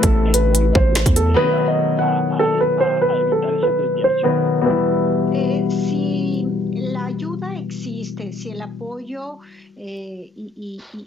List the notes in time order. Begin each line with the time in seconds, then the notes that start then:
Already playing: C3 E3 A3 E4, downlifter
0.03 A1 A4, kick, closed hi-hat
0.34 B4, closed hi-hat
0.55 closed hi-hat
0.75 A1 C5, kick
0.95 finger snap, snare, closed hi-hat
1.06 E2, kick, closed hi-hat
1.16 A4, closed hi-hat
1.34 B2 D#3 F#3 B4
1.38 D#4
1.68 D#5
1.99 F#5
2.39 A4
2.60 B4
2.80 C5
3.01 B4
3.32 A4
3.63 B4
4.04 C5
4.23 B2 D#3 F#3 D#4 B4
4.61 B2 E3
4.66 G3 B4
4.70 E4